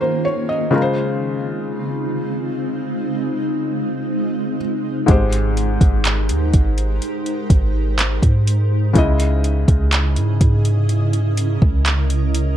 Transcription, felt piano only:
0.00 0.68 D#3 medium
0.00 0.69 A#3 medium
0.00 0.69 G#4 medium
0.00 0.74 A#4 medium
0.00 0.23 C5 medium
0.25 0.48 C#5 medium
0.49 0.95 D#5 medium
0.71 4.55 C#3 medium
0.71 4.56 G#3 medium
0.71 4.56 F4 medium
0.76 0.81 A#4 medium
0.82 4.60 C5 medium
5.06 8.90 G#2 medium
5.06 8.91 G#3 medium
5.06 8.92 G4 medium
5.11 8.93 C5 medium
8.93 12.56 C#3 medium
8.93 12.56 G#3 medium
8.93 12.56 E4 medium
8.98 12.56 D#5 medium

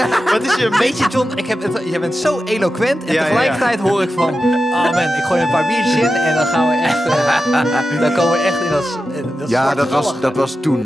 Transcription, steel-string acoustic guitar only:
0.00 0.54 D2 medium
0.00 0.42 F#4 medium
0.04 0.92 F#3 medium
0.39 1.14 C4 medium
0.60 1.10 D3 medium
0.93 1.47 F#3 medium
1.14 1.64 A2 medium
1.14 2.02 C4 medium
1.48 2.22 F#3 medium
1.67 2.17 D3 medium
1.67 2.20 F#4 medium
2.04 2.20 C4 medium
2.22 2.72 D2 medium
2.22 3.11 F#3 medium
2.58 3.30 C4 medium
2.77 3.27 D3 medium
3.12 3.65 F#3 medium
3.30 3.81 A2 medium
3.30 4.20 C4 medium
3.66 4.39 F#3 medium
3.85 4.35 D3 medium
3.85 4.37 F#4 medium
4.21 4.37 C4 medium
4.41 4.90 G2 medium
4.41 5.30 B3 medium
4.77 5.49 D4 medium
4.95 5.44 D3 medium
5.31 5.83 B3 medium
5.49 5.98 D3 medium
5.49 6.37 D4 medium
5.84 6.54 B3 medium
6.01 6.51 D3 medium
6.01 6.53 F4 medium
6.38 6.92 D4 medium
6.54 7.05 G2 medium
6.54 7.44 B3 medium
6.92 7.62 D4 medium
7.08 7.59 D3 medium
7.45 7.97 B3 medium
7.62 8.13 D3 medium
7.62 8.52 D4 medium
7.98 8.69 B3 medium
8.17 8.67 D3 medium
8.17 8.69 F4 medium
8.53 9.05 D4 medium
8.70 9.21 D2 medium
8.70 9.61 F#3 medium
9.06 9.80 C4 medium
9.24 9.75 D3 medium
9.62 10.14 F#3 medium
9.80 10.30 A2 medium
9.80 10.68 C4 medium
10.15 10.82 F#3 medium
10.35 10.82 D3 medium
10.35 10.82 F#4 medium
10.69 10.82 C4 medium

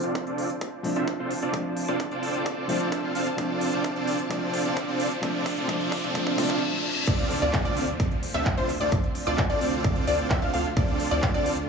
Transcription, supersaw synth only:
0.04 0.24 C4 medium
0.04 0.24 D4 medium
0.04 0.24 F4 medium
0.04 0.24 A4 medium
0.04 0.24 D5 loud
0.27 0.47 C4 loud
0.27 0.47 D4 medium
0.27 0.47 F4 medium
0.27 0.47 A4 medium
0.27 0.47 D5 loud
0.96 1.08 C4 medium
0.96 1.08 D4 medium
0.96 1.08 F4 medium
0.96 1.08 A4 medium
0.96 1.08 E5 loud
1.19 1.32 C4 medium
1.19 1.32 D4 medium
1.19 1.32 F4 medium
1.19 1.32 A4 medium
1.19 1.32 C5 loud
1.42 1.55 C4 medium
1.42 1.55 D4 medium
1.42 1.55 F4 medium
1.42 1.55 A4 medium
1.42 1.55 D5 medium
1.88 2.01 C4 medium
1.88 2.01 D4 medium
1.88 2.01 F4 medium
1.88 2.01 A4 medium
1.88 2.01 D5 loud
2.11 2.66 C4 medium
2.11 2.66 D4 medium
2.11 2.66 F4 medium
2.11 2.66 A4 medium
2.11 2.66 D5 medium
2.69 2.89 C4 medium
2.69 2.89 D4 medium
2.69 2.89 F4 medium
2.69 2.89 A4 medium
2.69 2.89 D5 medium
2.92 3.01 C4 medium
2.92 3.01 D4 medium
2.92 3.01 F4 medium
2.92 3.01 A4 medium
2.92 3.01 E5 loud
3.04 3.12 C4 medium
3.04 3.12 D4 medium
3.04 3.12 F4 medium
3.04 3.12 A4 medium
3.04 3.12 F5 medium
3.15 3.28 C4 medium
3.15 3.28 D4 medium
3.15 3.28 F4 medium
3.15 3.28 A4 medium
3.15 3.28 F5 medium
3.38 3.70 C4 medium
3.38 3.70 D4 medium
3.38 3.70 F4 medium
3.38 3.70 A4 medium
3.38 3.70 D5 medium
3.73 3.93 C4 medium
3.73 3.93 D4 medium
3.73 3.93 F4 medium
3.73 3.93 A4 medium
3.73 3.93 D5 medium
3.96 4.16 C4 medium
3.96 4.16 D4 medium
3.96 4.16 F4 medium
3.96 4.16 A4 medium
3.96 4.16 D5 loud
4.30 4.62 C4 medium
4.30 4.62 D4 medium
4.30 4.62 F4 medium
4.30 4.62 A4 medium
4.30 4.62 D5 medium
4.65 4.85 C4 medium
4.65 4.85 D4 medium
4.65 4.85 F4 medium
4.65 4.85 A4 medium
4.65 4.85 D5 medium
4.88 5.08 C4 medium
4.88 5.08 D4 medium
4.88 5.08 F4 medium
4.88 5.08 A4 medium
4.88 5.08 D5 loud
5.23 5.55 C4 medium
5.23 5.55 D4 medium
5.23 5.55 F4 medium
5.23 5.55 A4 medium
5.23 5.55 D5 medium
5.57 5.67 C4 medium
5.57 5.67 D4 medium
5.57 5.67 F4 medium
5.57 5.67 A4 medium
5.57 5.67 D5 loud
5.69 6.01 C4 medium
5.69 6.01 D4 medium
5.69 6.01 F4 medium
5.69 6.01 A4 medium
5.69 6.01 D5 medium
6.04 6.13 C4 medium
6.04 6.13 D4 medium
6.04 6.13 F4 medium
6.04 6.13 A4 medium
6.04 6.13 D5 loud
6.15 6.36 C4 medium
6.15 6.36 D4 medium
6.15 6.36 F4 medium
6.15 6.36 A4 medium
6.15 6.36 D5 medium
6.38 6.59 C4 medium
6.38 6.59 D4 medium
6.38 6.59 F4 medium
6.38 6.59 A4 medium
6.38 6.59 D5 medium
7.07 7.39 C4 medium
7.07 7.39 D4 medium
7.07 7.39 F4 medium
7.07 7.39 A4 medium
7.07 7.39 D5 medium
7.42 7.62 C4 medium
7.42 7.62 D4 medium
7.42 7.62 F4 medium
7.42 7.62 A4 medium
7.42 7.62 D5 loud
7.65 7.85 C4 loud
7.65 7.85 D4 medium
7.65 7.85 F4 medium
7.65 7.85 A4 medium
7.65 7.85 D5 loud
8.34 8.47 C4 loud
8.34 8.47 D4 medium
8.34 8.47 F4 medium
8.34 8.47 A4 medium
8.34 8.47 E5 loud
8.58 8.70 C4 medium
8.58 8.70 D4 medium
8.58 8.70 F4 medium
8.58 8.70 A4 medium
8.58 8.70 C5 loud
8.81 8.93 C4 medium
8.81 8.93 D4 medium
8.81 8.93 F4 medium
8.81 8.93 A4 medium
8.81 8.93 D5 medium
9.27 9.39 C4 medium
9.27 9.39 D4 medium
9.27 9.39 F4 medium
9.27 9.39 A4 medium
9.27 9.39 D5 loud
9.50 10.05 C4 medium
9.50 10.05 D4 medium
9.50 10.05 F4 medium
9.50 10.05 A4 medium
9.50 10.05 D5 loud
10.08 10.28 C4 medium
10.08 10.28 D4 medium
10.08 10.28 F4 medium
10.08 10.28 A4 medium
10.08 10.28 D5 loud
10.31 10.39 C4 medium
10.31 10.39 D4 medium
10.31 10.39 F4 medium
10.31 10.39 A4 medium
10.31 10.39 E5 loud
10.42 10.51 C4 medium
10.42 10.51 D4 medium
10.42 10.51 F4 medium
10.42 10.51 A4 medium
10.42 10.51 F5 medium
10.54 10.66 C4 medium
10.54 10.66 D4 medium
10.54 10.66 F4 medium
10.54 10.66 A4 medium
10.54 10.66 F5 medium
10.77 11.09 C4 medium
10.77 11.09 D4 medium
10.77 11.09 F4 medium
10.77 11.09 A4 medium
10.77 11.09 D5 medium
11.11 11.32 C4 medium
11.11 11.32 D4 medium
11.11 11.32 F4 medium
11.11 11.32 A4 medium
11.11 11.32 D5 loud
11.34 11.54 C4 loud
11.34 11.54 D4 medium
11.34 11.54 F4 medium
11.34 11.54 A4 medium
11.34 11.54 D5 loud

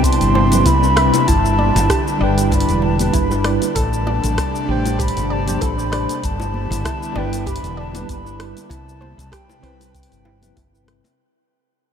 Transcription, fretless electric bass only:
0.00 0.17 C2 loud
0.21 0.63 G1 medium
0.66 1.10 C2 medium
1.28 1.72 G1 medium
1.75 1.88 G1 medium
2.21 2.65 G1 loud
2.69 3.11 E1 medium
3.14 3.58 G1 medium
3.76 4.20 A1 loud
4.24 4.36 A1 medium
4.69 5.12 A1 loud
5.17 5.58 G1 medium
5.62 6.05 A1 medium
6.24 6.67 G1 loud
6.70 6.83 G1 medium
7.16 7.60 G1 loud
7.63 8.05 E1 medium
8.09 8.53 G1 medium
8.70 9.14 C2 loud
9.18 9.30 C2 medium
9.63 10.07 C2 loud
10.12 10.53 G1 medium
10.56 11.00 G1 loud

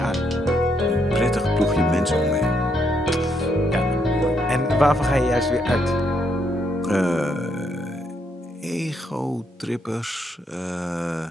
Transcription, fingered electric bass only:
0.13 0.39 D#1 medium
0.46 0.85 E1 medium
0.95 1.08 F#1 medium
1.11 1.37 A#1 medium
1.44 1.70 G#1 medium
1.76 2.02 E2 loud
2.09 2.35 D#2 medium
2.41 2.68 B1 medium
2.74 3.00 D#1 medium
3.07 3.46 E1 medium
3.56 3.69 G#1 medium
3.72 3.98 B1 medium
4.04 4.57 A#1 medium
4.70 4.96 G#1 medium
5.02 5.35 B1 medium
5.34 5.61 F1 medium
5.68 9.75 F#1 medium

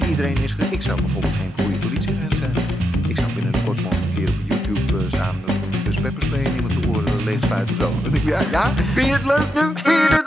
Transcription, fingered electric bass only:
0.01 0.33 F2 medium
0.36 0.59 G#1 medium
0.85 1.19 C2 medium
1.23 1.45 G1 medium
1.58 1.80 G1 medium
1.96 2.18 G#1 medium
2.32 2.77 A#1 medium
2.80 3.14 F2 medium
3.18 3.51 A#2 medium
3.54 3.76 A#2 medium
3.79 muted fingered electric bass stroke soft
3.92 4.24 F2 medium
4.27 4.49 G#1 medium
4.76 5.10 C2 medium
5.13 5.35 G1 medium
5.48 5.71 G1 medium
5.86 6.08 G#1 medium
6.22 6.66 A#1 medium
6.69 7.04 F2 medium
7.07 7.40 A#2 medium
7.43 7.65 A#2 medium
7.67 muted fingered electric bass stroke soft
7.80 8.13 A#1 medium
8.16 8.38 G#1 medium
8.63 8.98 C2 medium
9.02 9.25 G1 medium
9.37 9.49 G1 medium
10.11 10.17 A#1 loud

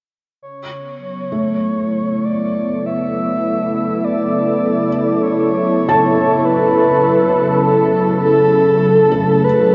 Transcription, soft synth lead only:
0.43 2.26 C#5 medium
2.25 2.84 D5 medium
2.86 4.06 E5 medium
4.04 5.23 D5 medium
5.23 6.46 C#5 medium
6.45 7.62 B4 medium
7.63 8.19 A4 medium
8.24 9.45 A4 loud
9.44 9.74 B4 medium

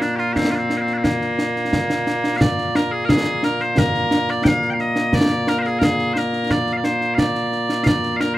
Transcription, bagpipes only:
0.00 8.37 A#2 medium
0.00 0.77 A#3 medium
0.00 0.16 D4 medium
0.16 0.33 F4 medium
0.16 0.19 G4 medium
0.33 0.51 C4 medium
0.33 0.37 G4 medium
0.51 0.58 D4 medium
0.51 0.55 F4 medium
0.58 0.77 C4 medium
0.77 0.81 A#3 medium
0.77 0.94 C4 medium
0.94 0.98 D4 medium
0.98 1.04 C4 medium
1.04 2.37 A#3 medium
2.37 2.76 D5 loud
2.37 2.41 F5 loud
2.76 2.92 A#4 medium
2.92 3.05 G#4 medium
3.05 3.09 A#4 loud
3.09 3.44 G#4 loud
3.44 3.61 A#4 loud
3.61 3.78 C5 medium
3.78 4.30 A#4 loud
4.30 4.44 D5 loud
4.44 4.70 F5 loud
4.44 4.47 G5 loud
4.70 4.81 F5 medium
4.70 4.73 G5 medium
4.81 5.15 D#5 loud
5.15 5.48 D5 loud
5.48 5.58 A#4 medium
5.58 5.66 A#4 medium
5.58 5.62 C5 medium
5.66 5.79 G#4 medium
5.79 5.83 A#4 loud
5.83 6.13 G#4 loud
6.13 6.18 C5 medium
6.18 6.51 A#4 medium
6.51 6.73 D5 loud
6.73 6.77 F5 medium
6.77 6.84 D5 medium
6.84 7.15 C5 medium
7.15 7.84 D5 loud
7.15 7.18 F5 loud
7.84 8.17 D5 loud
7.84 7.87 F5 loud
8.17 8.34 A#4 medium
8.17 8.20 F5 medium
8.34 8.37 C5 medium

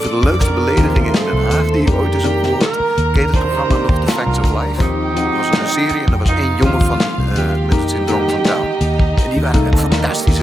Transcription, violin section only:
0.00 0.74 D5 medium
0.00 0.74 D6 medium
0.79 1.86 C5 medium
0.79 1.86 C6 medium
1.88 4.76 A#4 medium
1.88 4.76 A#5 medium
4.79 6.23 G4 medium
4.79 6.23 G5 medium
6.26 7.69 F4 medium
6.26 7.69 F5 medium
7.71 10.42 D#4 medium
7.71 10.42 D#5 medium

